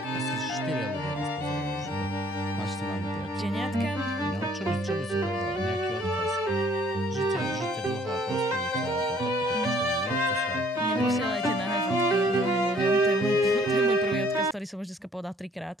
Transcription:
X:1
M:4/4
L:1/16
Q:1/4=133
K:Gm
V:1 name="Violin"
a4 f e3 d2 f2 ^f4 | g12 z4 | d4 B4 c4 B4 | d8 c4 B4 |
c12 e4 | d8 f4 e4 | [K:Cm] d8 d4 =B4 | e4 c4 e4 e4 |]
V:2 name="Violin"
A2 A2 A2 A2 B2 B2 c2 c2 | B2 B2 B2 B2 B2 B2 B2 B2 | z2 d4 d4 d4 d2 | d2 d4 d2 b2 b4 b2 |
g2 g4 g4 g4 g2 | z2 g4 g2 e2 e4 e2 | [K:Cm] z2 f4 f4 f4 f2 | e2 e4 e4 e4 e2 |]
V:3 name="Viola"
E2 E2 E2 E2 D2 D2 D2 D2 | D2 D2 D2 D2 D2 D2 D2 D2 | B,2 C2 D2 E2 F2 G2 G F3 | ^F4 A4 G4 z2 G2 |
E2 F2 G2 A2 B2 c2 c B3 | =B4 d4 c4 z2 E2 | [K:Cm] =B,2 C2 D2 E2 F2 G2 G F3 | G4 A4 G4 z2 E2 |]
V:4 name="Cello" clef=bass
C,4 C,4 D,4 D,4 | G,,4 G,,4 G,,4 G,,4 | G,,4 G,,4 G,,4 G,,4 | ^F,,4 F,,4 G,,4 G,,4 |
C,4 C,4 C,4 C,4 | =B,,4 B,,4 C,4 C,4 | [K:Cm] =B,,4 B,,4 B,,4 B,,4 | C,4 C,4 C,4 C,4 |]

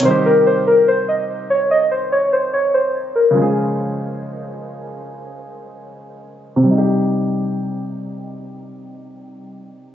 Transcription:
X:1
M:4/4
L:1/8
Q:1/4=145
K:Cphr
V:1 name="Synth keys"
c B c B c e2 d | e c d c d c2 B | z8 | z8 |
z8 | z8 |]
V:2 name="Grand piano" clef=bass
[C,E,G,EG]8- | [C,E,G,EG]8 | [D,F,A,FA]8- | [D,F,A,FA]8 |
[C,G,EG]8- | [C,G,EG]8 |]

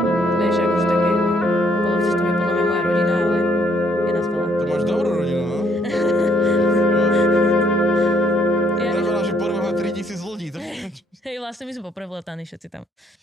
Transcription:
X:1
M:4/4
L:1/16
Q:1/4=39
K:Fm
V:1 name="Flute"
c A c A c A c A c A c A c A c A | c16 |]
V:2 name="Oboe"
=E4 F8- F2 z2 | F16 |]
V:3 name="Clarinet"
A,12- A,2 z2 | F16 |]
V:4 name="French horn" clef=bass
F, A, F, A, F, A, F, A, F, A, F, A, F, A, F, A, | A,16 |]
V:5 name="Bassoon" clef=bass
F,,4 F,,4 F,,4 F,,4 | F,,16 |]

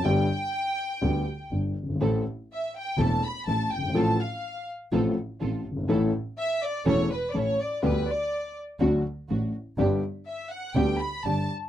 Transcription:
X:1
M:4/4
L:1/16
Q:1/4=123
K:G
V:1 name="Violin section"
g12 z4 | z4 e2 g2 a2 b2 a2 g2 | a2 =f4 z8 z2 | z4 e2 d2 ^c2 B3/2 d/2 c2 d2 |
B2 d4 z8 z2 | z4 e2 f2 g2 b2 a2 z2 |]
V:2 name="String section"
z16 | [CEA]2 z6 [CEA]2 z2 [CEA]2 z2 | [C=FA]2 z6 [CFA]2 z2 [CFA]2 z2 | [^CEA]2 z6 [CEA]2 z2 [CEA]2 z2 |
[B,DG]2 z6 [A,DF]2 z2 [A,DF]2 z2 | [B,DG]2 z6 [B,DG]2 z2 [B,DG]2 z2 |]
V:3 name="Grand piano" clef=bass
[G,,,G,,D,G,B,G]2 z6 [D,,D,G,B,G]2 z2 [G,,,G,,]2 z/2 F,,,/2 G,,,/2 _A,,,/2 | [A,,,A,,E,A,CA]2 z6 [E,,,E,,E,A,CA]2 z2 [A,,,A,,]2 z/2 F,,,/2 G,,,/2 _A,,,/2 | [A,,,A,,=F,A,CA]2 z6 [A,,,A,,F,A,CA]2 z2 [A,,,A,,]2 z/2 ^F,,,/2 G,,,/2 _A,,,/2 | [A,,,A,,E,A,^CA]2 z6 [E,,,E,,E,A,CA]2 z2 [A,,,A,,]2 z2 |
[D,,D,G,B,G]2 z6 [D,,D,F,A,F]2 z2 [A,,,A,,]2 z2 | [G,,,G,,D,G,B,G]2 z6 [D,,D,G,B,G]2 z2 [G,,,G,,]2 z2 |]
V:4 name="Double bass" clef=bass
G,,,2 z6 D,,2 z2 G,,,2 G,,,2 | A,,,2 z6 E,,,2 z2 A,,,2 G,,,2 | A,,,2 z6 A,,,2 z2 A,,,2 G,,,2 | A,,,2 z6 E,,,2 z2 A,,,2 z2 |
D,,2 z6 D,,2 z2 A,,,2 z2 | G,,,2 z6 D,,2 z2 G,,,2 z2 |]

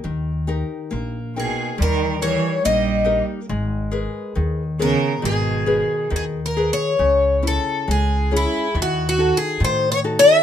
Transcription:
X:1
M:2/4
L:1/16
Q:1/4=69
K:G#m
V:1 name="Twelve-string acoustic guitar"
z6 G2 | A2 c2 d3 z | z6 A2 | G4 (3G2 A2 c2- |
[K:C#m] c2 A2 G2 E2 | (3F2 F2 G2 (3^B2 c2 e2 |]
V:2 name="Nylon-string guitar"
[D,D=GA]2 [DGA]2 A,2 [DA=g]2 | =G,2 [D=GA]2 A,2 [DGA]2 | G,2 [GAB]2 D,2 [B,GA]2 | D,2 [GAB]2 D,2 [GAB]2 |
[K:C#m] C,2 [CE]2 G,2 [CEG]2 | D,2 [DFA]2 D,2 [DFA]2 |]
V:3 name="Cello" clef=bass
z6 B,,2 | D,2 E,2 =G,3 z | z6 C,2 | B,,4 z4 |
[K:C#m] z8 | z8 |]
V:4 name="Upright bass" clef=bass
D,,4 A,,,4 | D,,4 A,,,4 | G,,,4 D,,4 | G,,,4 D,,4 |
[K:C#m] C,,4 C,,4 | D,,4 A,,4 |]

